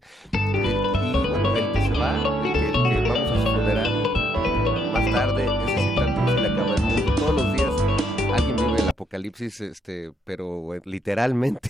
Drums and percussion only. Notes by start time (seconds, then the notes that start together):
6.77 kick, closed hi-hat
6.89 snare
6.97 closed hi-hat
7.08 kick
7.17 snare, closed hi-hat
7.28 kick
7.38 closed hi-hat
7.58 closed hi-hat
7.78 closed hi-hat
7.98 snare, closed hi-hat
8.18 closed hi-hat
8.38 kick, closed hi-hat
8.58 closed hi-hat
8.78 snare, closed hi-hat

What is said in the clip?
eh, y bueno, el que se va, el que, el que vamos a su funeral más tarde, es decir, también se le acaba el mundo. Todos los días alguien vive el apocalipsis, este, pero eh, literalmente.